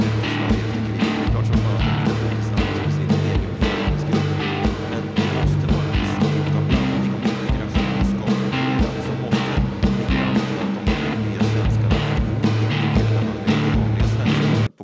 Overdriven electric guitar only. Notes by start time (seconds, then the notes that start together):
Already playing: D2 A2
0.23 D2 A2 D3
0.49 D2 A2
0.73 D2 A2
0.99 D2 A2 D3
1.27 D2 A2
1.53 D2 A2
1.80 D2 A2 D3
2.05 D2 A2
2.32 D2 A2
2.58 G2 D3 G3
2.84 G2 D3
3.09 G2 D3
3.35 G2 D3
3.62 G2 D3 G3
3.88 G2 D3
4.14 G2 D3
4.39 G2 D3 G3
4.65 G2 D3
4.92 G2 D3
5.16 G2 D3 G3
5.42 G2 D3
5.69 G2 D3
5.93 G2 D3 G3
6.20 G2 D3
6.47 G2 D3
6.70 C3 G3 C4
6.96 C3 G3
7.23 C3 G3
7.49 C3 G3
7.74 C3 G3 C4
8.01 C3 G3
8.27 C3 G3
8.52 C3 G3 C4
8.79 C3 G3
9.06 C3 G3
9.32 C3 G3 C4
9.57 C3 G3
9.83 C3 G3
10.10 C3 G3 C4
10.36 C3 G3
10.62 C3 G3
10.88 D2 A2 D3
11.13 D2 A2
11.40 D2 A2
11.65 D2 A2
11.90 D2 A2 D3
12.17 D2 A2
12.43 D2 A2
12.69 D2 A2 D3
12.96 D2 A2
13.22 D2 A2
13.47 D2 A2 D3
13.73 D2 A2
14.00 D2 A2
14.25 D2 A2 D3
14.53 D2 A2